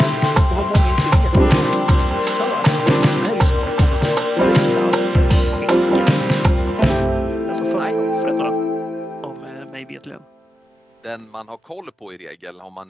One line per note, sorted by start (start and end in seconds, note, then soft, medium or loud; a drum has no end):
0.00 0.71 A4 medium
0.00 0.71 E5 medium
0.00 6.79 G5 medium
0.00 6.79 C6 medium
0.00 snare loud
0.22 snare soft
0.36 kick medium
0.36 ride medium
0.36 darbuka tek medium
0.58 darbuka tek soft
0.74 6.79 A#4 medium
0.74 6.78 D5 medium
0.74 kick medium
0.74 ride medium
0.74 darbuka tek soft
0.98 snare soft
1.12 kick medium
1.12 ride medium
1.12 darbuka tek medium
1.32 2.80 F3 medium
1.32 2.81 G3 medium
1.32 kick medium
1.32 darbuka tek soft
1.37 2.83 C4 medium
1.37 2.84 D4 medium
1.50 snare loud
1.50 ride medium
1.50 darbuka tek soft
1.73 ride soft
1.88 kick medium
1.88 ride medium
1.88 darbuka tek medium
2.11 darbuka tek soft
2.27 ride medium
2.27 darbuka tek soft
2.64 snare medium
2.64 ride medium
2.64 darbuka tek medium
2.86 3.21 F3 medium
2.86 3.22 G3 medium
2.86 3.22 C4 medium
2.86 3.23 D4 medium
2.86 snare medium
2.86 ride medium
2.86 darbuka tek soft
3.02 snare loud
3.02 ride medium
3.02 darbuka tek soft
3.25 ride soft
3.40 kick medium
3.40 ride medium
3.40 darbuka tek medium
3.63 darbuka tek soft
3.78 kick loud
3.78 ride medium
3.78 darbuka tek soft
4.01 snare soft
4.01 darbuka tek soft
4.17 ride medium
4.17 darbuka tek medium
4.36 5.64 F3 medium
4.36 5.65 G3 medium
4.36 darbuka tek soft
4.41 5.67 C4 medium
4.41 5.68 F4 medium
4.55 snare loud
4.55 ride medium
4.55 darbuka tek soft
4.78 darbuka tek soft
4.93 ride medium
4.93 darbuka tek medium
5.15 kick medium
5.15 darbuka tek soft
5.30 kick medium
5.30 open hi-hat medium
5.30 darbuka tek soft
5.53 darbuka tek soft
5.68 5.85 F3 medium
5.68 5.86 G3 medium
5.68 5.86 C4 medium
5.68 5.87 F4 medium
5.68 ride medium
5.68 darbuka tek medium
5.88 6.79 F3 medium
5.88 6.81 G3 medium
5.88 darbuka tek soft
5.93 6.81 C4 medium
5.93 6.83 F4 medium
6.06 snare loud
6.06 ride medium
6.06 darbuka tek soft
6.29 snare soft
6.29 darbuka tek soft
6.45 kick medium
6.45 ride medium
6.45 darbuka tek medium
6.67 darbuka tek soft
6.79 11.30 A3 medium
6.79 11.32 C4 medium
6.79 10.62 E4 medium
6.79 10.62 A4 medium
6.79 10.62 C5 medium
6.79 10.62 G5 medium
6.79 floor tom medium
6.84 11.34 E4 medium
6.84 snare medium
6.89 11.36 G4 medium